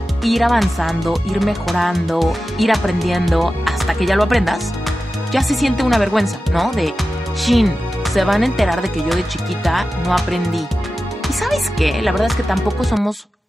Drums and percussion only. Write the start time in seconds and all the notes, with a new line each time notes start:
0.09 kick, closed hi-hat
0.23 clap, closed hi-hat
0.36 closed hi-hat
0.49 closed hi-hat
0.62 kick, clap, closed hi-hat
0.76 closed hi-hat
0.89 closed hi-hat
1.02 closed hi-hat
1.15 kick, closed hi-hat
1.29 closed hi-hat
1.42 clap, closed hi-hat
1.55 closed hi-hat
1.69 clap, closed hi-hat
1.82 closed hi-hat
1.95 closed hi-hat
2.08 closed hi-hat
2.22 kick, closed hi-hat, crash
2.35 clap, closed hi-hat
2.48 closed hi-hat
2.62 closed hi-hat
2.75 kick, clap, closed hi-hat
2.88 closed hi-hat
3.01 closed hi-hat
3.15 closed hi-hat
3.28 kick, closed hi-hat
3.41 closed hi-hat
3.68 closed hi-hat
3.81 kick, clap, closed hi-hat
3.94 closed hi-hat
4.08 closed hi-hat
4.21 closed hi-hat
4.34 kick, closed hi-hat
4.47 clap, closed hi-hat
4.61 closed hi-hat
4.74 closed hi-hat
4.87 kick, clap, closed hi-hat
5.01 closed hi-hat
5.14 closed hi-hat
5.27 closed hi-hat
5.40 kick, closed hi-hat
5.54 closed hi-hat
5.80 closed hi-hat
5.93 kick, clap, closed hi-hat
6.07 closed hi-hat
6.20 closed hi-hat
6.33 closed hi-hat
6.46 kick, closed hi-hat
6.60 clap, closed hi-hat
6.73 closed hi-hat
6.86 closed hi-hat
6.99 kick, clap, closed hi-hat
7.13 closed hi-hat
7.26 closed hi-hat
7.39 closed hi-hat
7.53 kick, closed hi-hat
7.66 closed hi-hat
7.93 closed hi-hat
8.06 kick, clap, closed hi-hat
8.19 closed hi-hat
8.32 closed hi-hat
8.46 closed hi-hat
8.59 kick, closed hi-hat
8.72 clap, closed hi-hat
8.86 closed hi-hat
8.99 closed hi-hat
9.12 kick, clap, closed hi-hat
9.25 closed hi-hat
9.39 closed hi-hat
9.52 closed hi-hat
9.65 kick, closed hi-hat
9.78 closed hi-hat
9.92 closed hi-hat
10.05 closed hi-hat
10.18 kick, clap, closed hi-hat
10.31 closed hi-hat
10.45 closed hi-hat
10.58 closed hi-hat
10.71 kick, closed hi-hat
10.85 clap, closed hi-hat
10.98 closed hi-hat
11.11 closed hi-hat
11.24 kick, clap, closed hi-hat
11.38 closed hi-hat
11.51 closed hi-hat
11.64 closed hi-hat
11.77 kick, closed hi-hat
11.91 closed hi-hat
12.17 closed hi-hat
12.31 kick, clap, closed hi-hat
12.44 closed hi-hat
12.57 closed hi-hat
12.70 closed hi-hat
12.84 kick, closed hi-hat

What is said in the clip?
ir avanzando, ir mejorando, ir aprendiendo hasta que ya lo aprendas, ya se siente una vergüenza, ¿no? De, chin, se van a enterar de que yo de chiquita no aprendí. Y sabes qué, la verdad es que tampoco somos